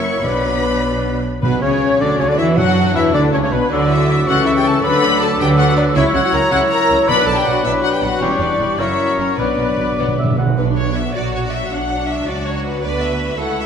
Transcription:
Already playing: double bass section F#1, cello section F#2, bassoon F#3, viola section A#3 E4, french horn section A#3 E4, clarinet A#4, flute C#5, violin section E5 C#6, oboe E5
0.24 double bass section B1, timpani B2, cello section B2, viola section B3 D4, french horn section B3 D4, flute B4, clarinet B4, violin section D5 B5, oboe D5
1.42 double bass section B1, timpani B2, cello section B2, bassoon B2, viola section B3, violin section B3 B4, french horn section B3, oboe B4, flute B4
1.61 double bass section C#2, bassoon C#3, cello section C#3, viola section C#4, french horn section C#4, violin section C#4 C#5, flute C#5, oboe C#5
2.00 double bass section D2, cello section D3, bassoon D3, viola section D4, french horn section D4, violin section D4 D5, clarinet F#4, flute D5, oboe D5
2.19 double bass section C#2, cello section C#3, bassoon C#3, viola section C#4, violin section C#4 C#5, french horn section C#4, flute C#5, oboe C#5
2.28 cello section D3, bassoon D3, viola section D4, violin section D4 D5, french horn section D4, oboe D5, flute D5
2.37 double bass section E2, cello section E3, bassoon E3, violin section E4 E5, french horn section E4, viola section E4, flute E5, oboe E5
2.57 double bass section F#2, timpani B2, cello section F#3, bassoon F#3, clarinet D4, violin section F#4 F#5, viola section F#4, french horn section F#4, flute F#5, oboe F#5
2.94 double bass section E2, cello section E3, bassoon E3, viola section E4, violin section E4 E5, french horn section E4, flute E5, oboe E5
3.13 double bass section D2, cello section D3, bassoon D3, viola section D4, violin section D4 D5, french horn section D4, flute D5, oboe D5
3.32 double bass section C#2, cello section C#3, bassoon C#3, viola section C#4, french horn section C#4, violin section C#4 C#5, flute C#5, oboe C#5
3.42 cello section C#3, bassoon C#3, violin section C#4 C#5, viola section C#4, french horn section C#4, flute C#5, oboe C#5
3.51 double bass section B1, cello section B2, bassoon B2, viola section B3, violin section B3 B4, french horn section B3, flute B4, oboe B4
3.70 double bass section D2, cello section D3, bassoon F#3, french horn section F#3 D4, viola section D4, clarinet F#4, violin section F#4 D5, oboe A4, flute D6
3.90 violin section D4 E5, viola section E4
4.10 violin section F#4
4.26 double bass section C#2, cello section C#3, bassoon E3, french horn section E3 C#4, violin section C#4 F#5, viola section F#4, clarinet A4, flute C#6
4.46 viola section E4, violin section E4 E5
4.56 viola section G4, violin section G5
4.65 violin section C#4 A5, viola section A4
4.83 double bass section D2, cello section D3, bassoon F#3, french horn section F#3 D4, violin section A4 B5, viola section B4, flute D6
5.04 violin section F#4
5.21 viola section A4, violin section A4 A5
5.39 double bass section D2, cello section D3, violin section F#4 G5, viola section G4, clarinet B4
5.58 viola section F#4, violin section A4 F#5
5.67 viola section F#4, violin section F#5
5.76 viola section D4, violin section F#4 D5
5.95 double bass section C#2, cello section C#3, french horn section F#3 E4, bassoon F#3, violin section E4 E5, viola section E4, clarinet C#5, oboe C#5, flute E6
6.14 double bass section C#2, cello section C#3, violin section E4 F#5, viola section F#4
6.24 viola section F#4, violin section F#5
6.33 double bass section C#2, cello section C#3, violin section E4 A#5, viola section A#4
6.51 double bass section C#2, cello section C#3, french horn section F#3 E4, bassoon F#3, violin section E4 F#5, viola section F#4, oboe C#5, flute E6
6.70 viola section A#4, violin section A#5
6.88 double bass section C#2, cello section C#3, violin section E4
7.07 double bass section B1, cello section B2, timpani B2, french horn section F#3 D4, bassoon F#3, violin section D4 B5, viola section B4, oboe B4, clarinet D5, flute D6
7.27 double bass section B1, cello section B2, violin section D4 A5, viola section A4
7.36 viola section G4, violin section G5
7.44 double bass section B1, cello section B2, violin section D4 F#5, viola section F#4
7.64 double bass section B1, cello section B2, violin section D4 E5, viola section E4, clarinet B4
7.83 viola section F#4, violin section F#5
7.93 viola section G4, violin section G5
8.02 double bass section B1, cello section B2, violin section D4 F#5, viola section F#4
8.21 double bass section E1, cello section E2, violin section G3 C#5, bassoon G3, french horn section G3 E4, viola section C#4, oboe G4, flute C#6
8.40 double bass section E1, cello section E2, violin section G3 D5, viola section D4
8.59 double bass section E1, cello section E2, violin section G3
8.78 double bass section F#1, cello section F#2, french horn section F#3 C#4, bassoon F#3, violin section A#3 E5, viola section E4, oboe A#4, clarinet C#5, flute C#6
9.18 double bass section F#1, cello section F#2, violin section A#3 C#5, viola section C#4
9.38 double bass section B1, cello section B2, timpani B2, french horn section F#3 D4, bassoon F#3, violin section B3 B4, viola section B3, oboe B4, clarinet D5, flute D6
9.46 timpani B2
9.54 double bass section B1, timpani B2, cello section B2
9.58 violin section B3
9.62 timpani B2
9.69 timpani B2
9.77 double bass section B1, timpani B2, cello section B2, violin section B3
9.85 timpani B2
9.92 timpani B2
9.98 double bass section B1, cello section B2, timpani B2, violin section B3, oboe D5
10.08 timpani B2
10.16 timpani B2, oboe E5
10.24 timpani B2
10.31 timpani B2
10.38 double bass section B1, cello section B2, timpani B2, violin section B3, oboe F#5
10.47 timpani B2
10.57 double bass section B1, viola section B3 D4, violin section F#4 B4 D5
10.76 violin section C#5
10.95 violin section E5
11.14 double bass section A#1, viola section F#3 F#4, cello section F#4, violin section C#5 D5
11.34 violin section C#5
11.45 violin section D5
11.53 violin section E5
11.72 double bass section B1, viola section F#3 D4, violin section D4 F#5, cello section D4
12.10 violin section E5
12.28 double bass section C#2, violin section F#4 D5, cello section F#4
12.47 violin section C#5
12.56 violin section C#5
12.65 violin section B4
12.84 double bass section D2, viola section B3 D4, violin section F#4 B4 D5, cello section B4
13.03 violin section E5
13.41 double bass section C#2, viola section A3 E4, violin section A4 F#5, cello section A4
13.60 violin section E5

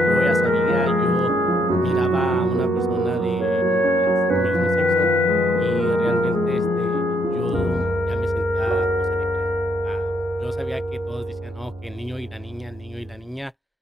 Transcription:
Already playing: grand piano F#2 D#3 F3, clarinet B4
0.07 grand piano G#3
0.27 grand piano A#3
0.46 grand piano G#3, clarinet A#4
0.68 grand piano F3
0.87 grand piano G#3, clarinet G#4
1.08 grand piano F3
1.29 grand piano C#4
1.48 grand piano F3
1.69 grand piano F#2, clarinet F#4
1.91 grand piano F#3
2.12 grand piano F3
2.33 grand piano F#3
2.55 grand piano A#3
2.77 grand piano B3
2.98 grand piano A#3
3.19 grand piano F#3
3.40 grand piano A#3, clarinet C#5
3.62 grand piano F#3
3.84 grand piano C#4
4.07 grand piano F#3
4.29 grand piano F#2, clarinet B4
4.54 grand piano F3
4.78 grand piano D#3
5.03 grand piano F3
5.28 grand piano G#3
5.54 grand piano A#3
5.80 grand piano G#3, clarinet A#4
6.06 grand piano F3
6.34 grand piano G#3, clarinet G#4
6.64 grand piano F3
6.94 grand piano C#4
7.24 grand piano F3
7.53 grand piano F#1 C#2, clarinet A#4
8.67 grand piano F#4 A#4 C#5

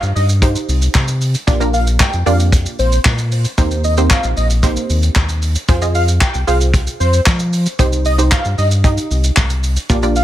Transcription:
Already playing: synth pluck D#4 G4 C5
0.03 analog synth bass G2, closed hi-hat, shaker
0.15 analog synth bass G2, analog synth lead D#5, open hi-hat, shaker
0.29 closed hi-hat, shaker
0.42 synth pluck D#4 G4 C5, kick, closed hi-hat, shaker
0.55 closed hi-hat, shaker
0.68 analog synth bass C2, open hi-hat, shaker
0.82 closed hi-hat, shaker
0.95 analog synth bass C3, kick, snare, clap, shaker
1.08 closed hi-hat, shaker
1.21 open hi-hat, shaker
1.34 closed hi-hat, shaker
1.47 analog synth bass A#1, synth pluck A#3 D4 F4 G4 D5, kick, closed hi-hat, shaker
1.60 synth pluck A#3 D4 F4 G4 A#4, closed hi-hat, shaker
1.74 analog synth lead F5, open hi-hat, shaker
1.87 closed hi-hat, shaker
2.00 analog synth lead G5, kick, snare, clap, shaker
2.13 analog synth bass F2, closed hi-hat, shaker
2.26 analog synth bass F2, synth pluck A#3 D4 F4 G4 D5, analog synth lead F5, open hi-hat, shaker
2.40 closed hi-hat, shaker
2.52 kick, closed hi-hat, shaker
2.66 closed hi-hat, shaker
2.79 analog synth bass A#1, analog synth lead C5, open hi-hat, shaker
2.92 closed hi-hat, shaker
3.05 analog synth bass A#2, kick, snare, clap, shaker
3.18 closed hi-hat, shaker
3.32 open hi-hat, shaker
3.45 closed hi-hat, shaker
3.58 analog synth bass D#2, synth pluck A#3 C4 D#4 G4 C5, kick, closed hi-hat, shaker
3.71 closed hi-hat, shaker
3.84 analog synth lead D#5, open hi-hat, shaker
3.97 synth pluck A#3 C4 D#4 G4 C5, closed hi-hat, shaker
4.10 analog synth lead F5, kick, snare, clap, shaker
4.23 analog synth bass A#1, closed hi-hat, shaker
4.37 analog synth bass A#1, analog synth lead D#5, open hi-hat, shaker
4.50 closed hi-hat, shaker
4.63 synth pluck A#3 C4 D#4 G4 C5, kick, closed hi-hat, shaker
4.76 closed hi-hat, shaker
4.90 analog synth bass D#2, open hi-hat, shaker
5.03 closed hi-hat, shaker
5.15 analog synth bass D#2, kick, snare, clap, shaker
5.29 closed hi-hat, shaker
5.42 open hi-hat, shaker
5.55 closed hi-hat, shaker
5.68 analog synth bass F2, synth pluck F4 G#4 C5, kick, closed hi-hat, shaker
5.82 synth pluck F4 G#4 D#5, closed hi-hat, shaker
5.95 analog synth lead F5, open hi-hat, shaker
6.08 closed hi-hat, shaker
6.21 analog synth lead G5, kick, snare, clap, shaker
6.34 analog synth bass C2, closed hi-hat, shaker
6.47 analog synth bass C2, synth pluck F4 G#4 C5, analog synth lead F5, open hi-hat, shaker
6.61 closed hi-hat, shaker
6.74 kick, closed hi-hat, shaker
6.87 closed hi-hat, shaker
7.00 analog synth bass F2, analog synth lead C5, open hi-hat, shaker
7.13 closed hi-hat, shaker
7.26 analog synth bass F3, kick, snare, clap, shaker
7.39 closed hi-hat, shaker
7.53 open hi-hat, shaker
7.66 closed hi-hat, shaker
7.79 analog synth bass C2, synth pluck D#4 G4 C5, kick, closed hi-hat, shaker
7.92 closed hi-hat, shaker
8.05 analog synth lead D#5, open hi-hat, shaker
8.18 synth pluck D#4 G4 C5, closed hi-hat, shaker
8.31 analog synth lead F5, kick, snare, clap, shaker
8.45 analog synth bass G2, closed hi-hat, shaker
8.58 analog synth bass G2, analog synth lead D#5, open hi-hat, shaker
8.71 closed hi-hat, shaker
8.84 synth pluck D#4 G4 D#5, kick, closed hi-hat, shaker
8.98 closed hi-hat, shaker
9.11 analog synth bass C2, open hi-hat, shaker
9.24 closed hi-hat, shaker
9.37 analog synth bass C2, kick, snare, clap, shaker
9.50 closed hi-hat, shaker
9.63 open hi-hat, shaker
9.76 closed hi-hat, shaker
9.90 analog synth bass A#1, synth pluck A#3 D4 F4 G4 D5, kick, closed hi-hat, shaker
10.03 synth pluck A#3 D4 F4 G4 D5, closed hi-hat, shaker
10.16 analog synth lead F5, open hi-hat, shaker

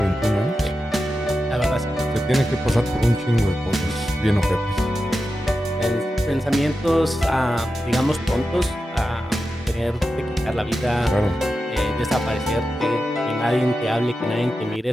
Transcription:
Already playing: picked electric bass C2, string section D3 A3 C4 F#5, upright piano E3 A3 C4 F#4 G4 C5 E5
0.22 upright piano F#4 D5, closed hi-hat
0.59 picked electric bass D2, kick, closed hi-hat
0.92 picked electric bass D2, upright piano F#4 D5, snare, clap, closed hi-hat
1.26 picked electric bass D2, upright piano F#4 D5, closed hi-hat
1.62 picked electric bass D2, upright piano D3 F#3 B3 B4 E5, string section D4 B4, kick, closed hi-hat
1.97 picked electric bass D2, upright piano F#4 D5, closed hi-hat
2.16 closed hi-hat
2.34 picked electric bass D2, snare, clap, closed hi-hat
2.68 picked electric bass C2, upright piano D3 F#3 B3, kick, snare, closed hi-hat
2.86 closed hi-hat
3.03 kick, closed hi-hat
3.38 picked electric bass D2, kick, closed hi-hat
3.73 picked electric bass D2, snare, clap, closed hi-hat
4.08 picked electric bass D2, kick, closed hi-hat
4.42 picked electric bass G1, string section F#3, upright piano D4 B4, kick, closed hi-hat
4.77 picked electric bass G1, upright piano F#3 A3 B3, kick, closed hi-hat
4.95 closed hi-hat
5.13 picked electric bass G1, snare, clap, closed hi-hat
5.47 picked electric bass F#1, upright piano F#4 D5, kick, closed hi-hat
5.65 closed hi-hat
5.81 upright piano F#4 D5, closed hi-hat
6.18 picked electric bass G1, kick, closed hi-hat
6.53 picked electric bass G1, snare, clap, closed hi-hat
6.87 picked electric bass E1, upright piano E3 G3 B3, string section E3 G3 E4 B4, closed hi-hat
7.21 upright piano G4 E5, kick, closed hi-hat
7.58 picked electric bass E1, closed hi-hat
7.75 closed hi-hat
7.93 picked electric bass E1, snare, clap, closed hi-hat
8.27 picked electric bass E1, upright piano E3 G3 B3, kick, snare, closed hi-hat
8.62 kick, closed hi-hat
8.97 picked electric bass E1, kick, closed hi-hat
9.32 picked electric bass E1, snare, clap, closed hi-hat
9.67 picked electric bass E1, kick, closed hi-hat
10.01 picked electric bass D2, string section D3 A3 C4 F#5, upright piano E3 F#3 C4 F#4 C5, kick, closed hi-hat
10.37 picked electric bass D2, kick, closed hi-hat
10.72 picked electric bass D2, snare, clap, closed hi-hat
11.06 picked electric bass C2, upright piano C4 A4, kick, closed hi-hat
11.41 upright piano F#4 C5, closed hi-hat
11.76 picked electric bass D2, upright piano D4 B4, kick, closed hi-hat
12.11 picked electric bass D2, upright piano C4 A4, snare, clap, closed hi-hat
12.46 picked electric bass D2, upright piano C4 A4, closed hi-hat
12.80 upright piano D3 B3 D4 B4, string section D4 B4
13.16 upright piano G4 E5
13.50 upright piano F#4 D5
14.20 upright piano E3 F#3 D4, string section E4

